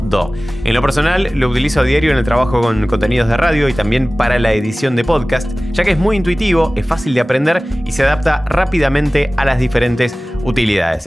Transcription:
Already playing: D#1 D#3 G#3 B3 F4 A#4
0.61 F1
1.76 B1
2.09 G#1
2.42 G#1
2.75 G#1
3.25 F1
5.05 D#1
5.88 F1
7.69 D#1
8.02 G#1 D#3
8.18 A#3
8.30 F#3
8.53 F#1
8.72 A#4
8.94 F#4
10.33 D#1

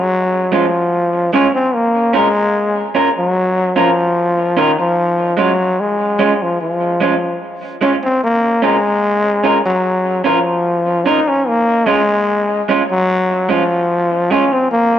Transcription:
Already playing: F#3
0.52 F3 G#3 C#4 F4
1.33 G#3 C#4 F4
1.55 C4, muted clean electric guitar stroke
1.75 A#3
2.13 G#3 C#4 F4 A#4
2.95 C#4 F4 A#4
3.18 F#3
3.76 F3 C#4 F4 A#4
4.57 D#3 C#4 F4 A#4
4.79 F3, muted clean electric guitar stroke
5.37 F#3 G#3 C#4 F4
5.80 G#3
6.19 G#3 C#4 F4
6.43 F3
6.61 F3
7.01 G#3 C#4 F4
7.81 G#3 C#4 F4
8.03 C4, muted clean electric guitar stroke
8.24 A#3
8.62 G#3 C#4 F4 A#4
9.44 C#4 F4 A#4
9.65 F#3
10.24 F3 C#4 F4 A#4
11.06 C#4 D#4 F4 A#4
11.28 C#4, muted clean electric guitar stroke
11.47 A#3
11.86 G#3 C#4 F4
12.69 G#3 C#4 F4
12.91 F#3
13.49 F3 G#3 C#4 F4
14.31 G#3 C#4 F4
14.52 C4, muted clean electric guitar stroke
14.72 A#3

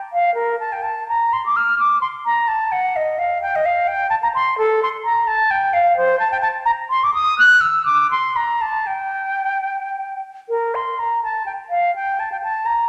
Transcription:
0.13 F5
0.35 A#4
0.60 A5
0.73 G5
0.83 A5
1.08 A#5
1.33 C6
1.46 D6
1.56 F6
1.79 D6
2.01 C6
2.26 A#5
2.48 A5
2.72 F#5
2.96 D#5
3.19 F5
3.42 G5
3.56 D#5
3.65 F5
3.88 G5
4.10 A5
4.23 A#5
4.35 C6
4.58 A4
4.83 C6
5.04 A#5
5.27 A5
5.51 G5
5.73 F5
5.97 C5
6.20 A5
6.32 G5
6.42 A5
6.65 A#5
6.90 C6
7.04 D6
7.14 D#6
7.39 F#6
7.61 E6
7.86 D6
8.11 C6
8.36 A#5
8.61 A5
8.87 G5
10.49 A#4
10.75 C6
10.99 A#5
11.24 A5
11.46 G5
11.70 F5
11.96 G5
12.20 A5
12.32 G5
12.43 A5
12.66 A#5

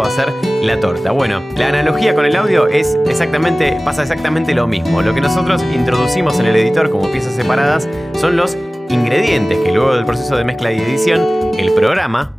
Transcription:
0.04 C3 B4
0.43 G3 A4
1.19 G4
1.56 D3 F#4
1.93 A3
2.31 C3 A4
2.69 D3
3.05 E2 G4
3.42 E3 F#4
3.79 E4
4.16 B3
4.51 E2
4.85 E3 E4
5.23 B2 F#4
5.59 C3 G4
5.94 D3 B4
6.30 A4
6.34 F#3
7.03 G4
7.41 C3 E3 G3 A4
7.46 C4
7.82 E3
8.14 G4
8.90 D3 F#4
9.27 A3 E4
9.65 F#4
10.04 D4
10.78 A3 E4
11.15 F#4
11.53 A4

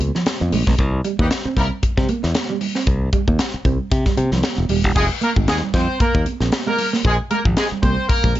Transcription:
Already playing: C#2
0.00 muted clean electric guitar stroke, closed hi-hat, muted conga, high conga
0.15 F3, snare
0.26 muted clean electric guitar stroke, snare, closed hi-hat, muted conga, high conga
0.40 F2, high conga
0.52 A#1 G#3, open hi-hat, muted conga, high conga, low conga
0.67 B1 G#3, kick, snare
0.78 C2, kick, closed hi-hat, muted conga
0.93 muted clean electric guitar stroke
1.04 G3, closed hi-hat, muted conga
1.19 D#2 E3 G3 A#3 D#4 G4, kick
1.30 muted clean electric guitar stroke, snare, closed hi-hat, muted conga
1.45 C4, muted fingered electric bass stroke
1.57 C2 G3 A#3 C4 E4 A#4, kick, snare, closed hi-hat, muted conga, low conga
1.82 muted fingered electric bass stroke, muted clean electric guitar stroke, kick, closed hi-hat, muted conga
1.97 C3 G3, kick, snare
2.09 A#3, closed hi-hat, muted conga, high conga
2.23 E2, snare
2.34 snare, closed hi-hat, muted conga, high conga
2.49 G3, high conga
2.61 muted clean electric guitar stroke, open hi-hat, muted conga, high conga, low conga
2.75 C4, snare
2.86 C2, kick, closed hi-hat, muted conga
3.02 muted clean electric guitar stroke
3.13 G3, kick, closed hi-hat, muted conga
3.28 D#2 A#3, kick
3.38 snare, closed hi-hat, muted conga
3.54 muted fingered electric bass stroke
3.65 C2 C4, kick, closed hi-hat, muted conga, low conga
3.91 C3, kick, closed hi-hat, muted conga
4.05 G3, kick, snare
4.17 C3, muted clean electric guitar stroke, closed hi-hat, muted conga, high conga
4.31 C2 F3, snare
4.42 muted clean electric guitar stroke, snare, closed hi-hat, muted conga, high conga
4.56 E1, high conga
4.69 D#1 G3, open hi-hat, high conga, low conga
4.84 E1 G3, kick, snare
4.95 F1 G#3 G#4, kick, crash, muted conga
5.11 muted clean electric guitar stroke
5.21 A#3 A#4, closed hi-hat, muted conga
5.36 G#1 G#3, kick
5.47 D#2 G#3 G#4, snare, closed hi-hat, muted conga
5.63 low conga
5.74 F2 C4 C5, kick, snare, closed hi-hat, low conga
6.00 A#3 A#4, muted fingered electric bass stroke, kick, closed hi-hat, muted conga
6.15 D#2, muted clean electric guitar stroke, kick
6.26 closed hi-hat, muted conga, high conga
6.40 A#1 C4, snare
6.52 snare, closed hi-hat, muted conga, high conga
6.67 G#3 A#3 A#4, high conga
6.78 muted clean electric guitar stroke, open hi-hat, muted conga, low conga
6.93 A#3, snare
7.05 A#1 G#3 G#4, kick, closed hi-hat
7.19 muted clean electric guitar stroke
7.31 G#3 A#3 A#4, closed hi-hat, muted conga
7.45 G#1 F3, kick
7.56 G#3 G#4, snare, closed hi-hat, muted conga
7.72 muted fingered electric bass stroke, low conga
7.82 C2 A#3 C4 C5, kick, closed hi-hat, low conga
8.08 A#3 A#4, kick, closed hi-hat, muted conga
8.23 A#1 G#3, kick
8.35 muted clean electric guitar stroke, closed hi-hat, high conga

